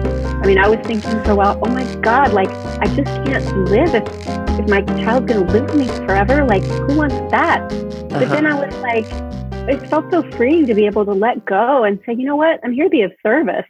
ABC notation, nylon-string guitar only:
X:1
M:4/4
L:1/8
Q:1/4=149
K:Cm
V:1 name="Nylon-string guitar"
[C,E,B,CG]3 [E,B,CG] z [F,A,CF] [F,A,CF]2 | [E,G,EF]3 [G,EF] z [=B,F] [G,B,F]2 | [C,E,B,CG]3 [E,B,CG] z [F,A,CF] [F,A,CF]2 | [E,G,EF]3 [G,EF] z [=B,F] [G,B,F]2 |
[C,E,B,CG]3 [E,B,CG] z [F,A,CF] [F,A,CF]2 | [E,G,EF]3 [G,EF] z [=B,F] [G,B,F]2 | [C,E,B,CG]3 [E,B,CG] z [F,A,CF] [F,A,CF]2 | [E,G,EF]3 [G,EF] z [=B,F] [G,B,F]2 |]